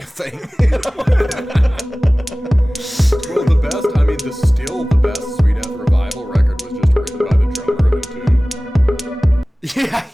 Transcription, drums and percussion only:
0.59 kick loud
0.83 closed hi-hat medium
1.07 kick loud
1.20 low bongo medium
1.31 closed hi-hat medium
1.55 kick loud
1.79 closed hi-hat medium
2.03 kick loud
2.27 closed hi-hat medium
2.51 kick loud
2.75 closed hi-hat medium
2.99 kick loud
3.12 low bongo medium
3.23 closed hi-hat medium
3.36 low bongo medium
3.47 kick loud
3.71 closed hi-hat medium
3.84 low bongo medium
3.95 kick loud
4.08 low bongo soft
4.19 closed hi-hat medium
4.43 kick loud
4.67 closed hi-hat medium
4.91 kick loud
5.04 low bongo medium
5.15 closed hi-hat medium
5.39 kick loud
5.63 closed hi-hat medium
5.87 kick loud
6.11 closed hi-hat medium
6.35 kick loud
6.59 closed hi-hat medium
6.83 kick loud
6.96 low bongo medium
7.07 closed hi-hat medium
7.20 low bongo medium
7.31 kick loud
7.55 closed hi-hat medium
7.68 low bongo medium
7.79 kick loud
7.92 low bongo medium
8.03 closed hi-hat medium
8.27 kick loud
8.51 closed hi-hat medium
8.75 kick loud
8.88 low bongo medium
8.99 closed hi-hat medium
9.23 kick loud

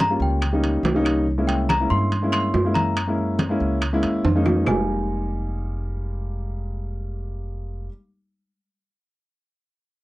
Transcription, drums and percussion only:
0.00 high conga medium
0.00 high timbale medium
0.00 low timbale medium
0.22 high conga soft
0.42 high conga soft
0.42 high timbale medium
0.42 claves medium
0.64 high conga soft
0.64 high timbale medium
0.85 high conga medium
0.85 high timbale medium
0.85 low timbale medium
1.05 high timbale medium
1.05 claves medium
1.28 high conga soft
1.48 high conga soft
1.48 high timbale medium
1.69 high conga medium
1.69 high timbale medium
1.69 low timbale medium
1.69 claves medium
1.92 high conga soft
2.12 high conga soft
2.12 high timbale medium
2.33 high conga soft
2.33 high timbale medium
2.33 claves medium
2.54 high conga soft
2.54 low timbale medium
2.75 high conga medium
2.75 high timbale medium
2.97 high conga soft
2.97 high timbale medium
2.97 claves medium
3.18 high conga soft
3.39 high conga medium
3.39 high timbale medium
3.39 low timbale medium
3.60 high conga soft
3.82 high conga soft
3.82 high timbale medium
3.82 claves medium
4.03 high conga soft
4.03 high timbale medium
4.25 high conga medium
4.25 high timbale medium
4.46 high conga medium
4.46 low timbale medium
4.46 claves medium
4.66 low conga medium
4.66 low timbale medium
4.66 claves medium

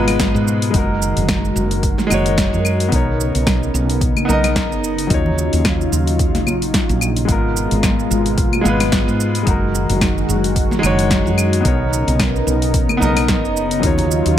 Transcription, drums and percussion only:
0.08 snare soft
0.08 open hi-hat soft
0.08 claves medium
0.08 shaker soft
0.19 kick medium
0.19 snare loud
0.19 open hi-hat medium
0.19 shaker soft
0.36 shaker soft
0.48 shaker medium
0.62 open hi-hat soft
0.62 shaker soft
0.74 kick medium
0.74 open hi-hat medium
0.74 shaker soft
1.02 shaker medium
1.17 open hi-hat soft
1.17 shaker soft
1.28 kick loud
1.28 snare loud
1.28 open hi-hat soft
1.28 claves medium
1.28 shaker soft
1.45 shaker soft
1.56 shaker medium
1.71 open hi-hat soft
1.71 shaker soft
1.83 kick loud
1.83 open hi-hat soft
1.83 shaker soft
1.98 snare soft
1.98 high conga medium
1.98 shaker soft
2.10 high conga medium
2.10 claves medium
2.10 shaker medium
2.26 open hi-hat soft
2.26 shaker soft
2.37 kick loud
2.37 snare loud
2.37 open hi-hat medium
2.37 shaker soft
2.54 shaker soft
2.65 claves medium
2.65 shaker medium
2.80 open hi-hat soft
2.80 shaker soft
2.92 kick loud
2.92 open hi-hat soft
2.92 shaker soft
3.20 shaker medium
3.35 open hi-hat soft
3.35 shaker soft
3.47 kick loud
3.47 snare loud
3.47 open hi-hat soft
3.47 claves medium
3.47 shaker soft
3.63 shaker soft
3.75 shaker medium
3.90 open hi-hat soft
3.90 shaker soft
4.01 kick loud
4.01 open hi-hat soft
4.01 shaker soft
4.17 high conga medium
4.17 claves medium
4.17 shaker soft
4.28 high conga medium
4.28 shaker medium
4.44 snare soft
4.44 open hi-hat soft
4.44 claves medium
4.44 shaker soft
4.56 kick medium
4.56 snare medium
4.56 open hi-hat soft
4.56 shaker soft
4.72 shaker soft
4.84 shaker medium
4.98 open hi-hat soft
4.98 shaker soft
5.10 kick loud
5.10 open hi-hat soft
5.10 shaker soft
5.26 low conga medium
5.38 shaker medium
5.53 open hi-hat soft
5.53 shaker soft
5.65 kick loud
5.65 snare medium
5.65 open hi-hat medium
5.65 claves medium
5.65 shaker soft
5.81 shaker soft
5.93 shaker medium
6.07 open hi-hat soft
6.07 shaker soft
6.19 kick loud
6.19 open hi-hat soft
6.19 shaker soft
6.35 snare soft
6.35 open hi-hat soft
6.35 high conga medium
6.35 shaker soft
6.47 high conga medium
6.47 claves medium
6.47 shaker medium
6.62 open hi-hat soft
6.62 shaker soft
6.74 kick loud
6.74 snare medium
6.74 open hi-hat soft
6.74 shaker soft
6.89 open hi-hat soft
6.89 shaker soft
7.01 claves medium
7.01 shaker medium
7.16 open hi-hat soft
7.16 shaker soft
7.28 kick medium
7.28 open hi-hat soft
7.28 shaker soft
7.57 shaker medium
7.71 open hi-hat soft
7.71 shaker soft
7.83 kick loud
7.83 snare medium
7.83 open hi-hat soft
7.83 claves medium
7.83 shaker soft
7.99 shaker soft
8.11 shaker medium
8.26 open hi-hat soft
8.26 shaker soft
8.38 kick loud
8.38 open hi-hat soft
8.38 shaker soft
8.53 high conga medium
8.53 claves medium
8.53 shaker soft
8.65 high conga medium
8.65 shaker medium
8.80 snare soft
8.80 open hi-hat soft
8.80 claves medium
8.80 shaker soft
8.92 kick medium
8.92 snare medium
8.92 open hi-hat medium
8.92 shaker soft
9.09 shaker soft
9.20 shaker medium
9.35 open hi-hat soft
9.35 shaker soft
9.47 kick medium
9.47 open hi-hat soft
9.47 shaker soft
9.75 shaker medium
9.90 open hi-hat soft
9.90 shaker soft
10.01 kick loud
10.01 snare medium
10.01 open hi-hat medium
10.01 claves medium
10.01 shaker soft
10.18 shaker soft
10.30 shaker medium
10.44 open hi-hat soft
10.44 shaker soft
10.56 kick loud
10.56 open hi-hat soft
10.56 shaker soft
10.71 snare soft
10.71 high conga medium
10.71 shaker soft
10.83 high conga medium
10.83 claves medium
10.83 shaker medium
10.99 open hi-hat soft
10.99 shaker soft
11.10 kick medium
11.10 snare medium
11.10 open hi-hat medium
11.10 shaker soft
11.27 shaker soft
11.38 claves medium
11.38 shaker medium
11.53 open hi-hat soft
11.53 shaker soft
11.65 kick medium
11.65 open hi-hat medium
11.65 shaker soft
11.93 shaker medium
12.08 open hi-hat soft
12.08 shaker soft
12.19 kick loud
12.19 snare medium
12.19 open hi-hat medium
12.19 claves medium
12.19 shaker soft
12.36 shaker soft
12.48 shaker medium
12.62 open hi-hat soft
12.62 shaker soft
12.74 kick loud
12.74 open hi-hat medium
12.74 shaker soft
12.89 high conga medium
12.89 claves medium
12.89 shaker soft
13.01 high conga medium
13.01 shaker medium
13.17 snare soft
13.17 open hi-hat soft
13.17 claves medium
13.17 shaker soft
13.28 kick medium
13.28 snare medium
13.28 open hi-hat medium
13.28 shaker soft
13.45 shaker soft
13.57 shaker medium
13.71 open hi-hat soft
13.71 shaker soft
13.83 kick medium
13.83 open hi-hat medium
13.83 shaker soft
13.98 open hi-hat soft
13.98 low conga medium
14.11 shaker medium
14.26 open hi-hat soft
14.26 shaker soft

